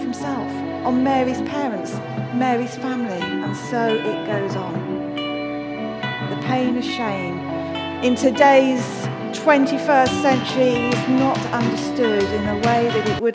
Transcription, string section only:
0.00 1.47 E3 medium
0.00 3.17 A3 medium
0.00 1.47 C#4 medium
0.00 1.46 F#4 medium
1.49 3.19 C3 medium
1.49 6.59 B3 medium
1.49 3.19 G4 medium
3.20 6.60 D3 medium
3.20 4.90 G3 medium
3.20 4.90 E4 medium
4.91 8.31 A3 medium
4.91 8.31 F#4 medium
6.62 8.32 E3 medium
6.62 8.32 C#4 medium
8.34 10.04 C3 medium
8.34 10.04 A3 medium
8.34 10.04 B3 medium
8.34 10.04 G4 medium
10.06 13.19 D3 medium
10.06 11.76 G3 medium
10.06 13.19 B3 medium
10.06 11.76 E4 medium
11.77 13.19 A3 medium
11.77 13.19 F#4 medium

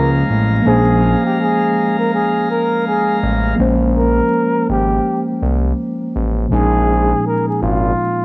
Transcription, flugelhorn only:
0.00 0.12 A#4 medium
0.67 1.21 G#4 loud
1.26 1.38 G4 medium
1.40 1.95 G#4 medium
1.99 2.16 A#4 medium
2.14 2.46 G#4 medium
2.50 2.83 A#4 medium
2.87 3.19 G#4 medium
3.97 4.65 A#4 medium
4.70 5.24 G4 medium
6.53 7.28 G#4 loud
7.27 7.45 A#4 medium
7.48 7.61 G#4 medium
7.63 8.25 F4 medium

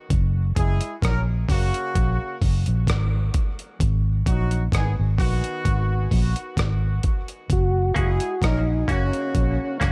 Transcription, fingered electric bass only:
0.11 0.51 F#1 loud
0.57 0.79 F#1 loud
1.03 1.44 A#1 medium
1.49 1.71 F#1 medium
1.96 2.17 A#1 medium
2.42 2.64 F#1 medium
2.68 2.86 A#1 medium
2.88 3.29 G#1 medium
3.81 4.21 G#1 loud
4.27 4.68 A#1 medium
4.73 4.94 G#1 medium
4.99 5.18 G#1 medium
5.19 5.41 A#1 medium
5.66 6.06 G#1 loud
6.12 6.33 A#1 medium
6.58 6.98 G#1 medium
7.50 7.91 F#1 loud
7.97 8.18 F#1 loud
8.42 8.83 A#1 medium
8.89 9.10 F#1 medium
9.36 9.57 A#1 medium
9.82 9.91 F#1 medium

